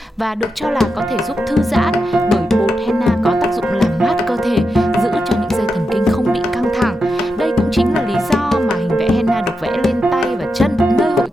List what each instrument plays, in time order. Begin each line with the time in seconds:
0.43 high bongo, high conga
0.62 upright piano A#3 A#4 C5, high bongo, high conga
0.81 high bongo, high conga
0.99 upright piano F3 F4 F5
1.19 high bongo, high conga
1.37 upright piano A#3 A#4 C5, high bongo, high conga
1.57 high bongo, low bongo, high conga
1.74 upright piano F3 F4 F5, high bongo, high conga
1.93 upright piano F3 F4 F5, high bongo, high conga
2.13 upright piano F3 F4 F5, high bongo, high conga
2.31 high bongo, high conga
2.50 upright piano A3 A4 C5, high conga
2.69 high bongo, high conga
2.88 upright piano A3 A4 C5, high bongo, high conga
3.06 high bongo, low bongo, high conga
3.25 upright piano F3 F4 F5, high bongo, high conga
3.44 high bongo, high conga
3.62 upright piano A#3 A#4 C5, high bongo, high conga
3.81 high bongo, high conga
4.00 upright piano F3 F4 F5
4.19 high bongo, high conga
4.37 upright piano A#3 A#4 C5, high bongo, high conga
4.57 high bongo, low bongo, high conga
4.75 upright piano F3 F4 F5, high bongo, high conga
4.94 upright piano F3 F4 F5, high bongo, high conga
5.13 upright piano F3 F4 F5, high bongo, high conga
5.31 high bongo, high conga
5.50 upright piano A3 A4 C5, high conga
5.69 high bongo, high conga
5.88 upright piano A3 A4 C5, high bongo, high conga
6.07 high bongo, low bongo, high conga
6.25 upright piano F3 F4 F5, high bongo, high conga
6.44 high bongo, high conga
6.63 upright piano A#3 A#4 C5, high bongo, high conga
6.82 high bongo, high conga
7.01 upright piano F3 F4 F5
7.19 high bongo, high conga
7.38 upright piano A#3 A#4 C5, high bongo, high conga
7.57 high bongo, low bongo, high conga
7.76 upright piano F3 F4 F5, high bongo, high conga
7.94 upright piano F3 F4 F5, high bongo, high conga
8.14 upright piano F3 F4 F5, high bongo, high conga
8.32 high bongo, high conga
8.51 upright piano A3 A4 C5, high conga
8.71 high bongo, high conga
8.90 upright piano A3 A4 C5, high bongo, high conga
9.09 high bongo, low bongo, high conga
9.27 upright piano F3 F4 F5, high bongo, high conga
9.46 high bongo, high conga
9.66 upright piano A#3 A#4 C5, high bongo, high conga
9.84 high bongo, high conga
10.02 upright piano F3 F4 F5
10.23 high bongo, high conga
10.41 upright piano A#3 A#4 C5, high bongo, high conga
10.60 high bongo, low bongo, high conga
10.79 upright piano F3 F4 F5, high bongo, high conga
10.98 upright piano F3 F4 F5, high bongo, high conga
11.17 upright piano F3 F4 F5, high bongo, high conga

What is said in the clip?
và được cho là có thể giúp thư giãn bởi bột henna có tác dụng làm mát cơ thể, giữ cho những dây thần kinh không bị căng thẳng. Đây cũng chính là lý do mà hình vẽ henna được vẽ lên tay và chân, nơi hội